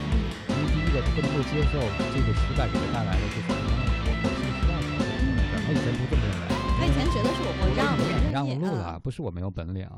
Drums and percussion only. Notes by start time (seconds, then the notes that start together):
0.12 kick, ride
0.31 ride
0.49 snare, ride
0.68 kick, ride
0.87 kick, ride
1.06 kick, ride
1.23 snare, ride
1.43 ride
1.62 kick, ride
1.81 ride
1.99 snare, ride
2.18 kick, ride
2.37 kick, ride
2.56 kick, ride
2.74 snare, ride
2.94 ride
3.13 kick, crash
3.31 ride
3.49 snare, ride
3.68 kick, ride
3.87 kick, ride
4.05 kick, ride
4.24 snare, ride
4.43 ride
4.62 kick, ride
4.82 ride
4.99 snare, ride
5.19 kick, ride
5.38 kick, ride
5.57 ride
5.75 snare, ride
5.95 ride
6.13 kick, crash
6.32 ride
6.49 snare, ride, tambourine
6.69 kick, ride
6.87 kick, ride
7.05 kick, ride
7.24 snare, ride, tambourine
7.43 ride
7.62 kick, ride
7.81 ride
7.99 snare, ride, tambourine
8.18 kick, ride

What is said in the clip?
嗯，因为第一个，他不能够接受这个失败给他带来的，就是原来我我是个失败者，我才停留在这儿。他以前不这么认为，他以前觉得是我我让我给你让路了，不是我没有本领。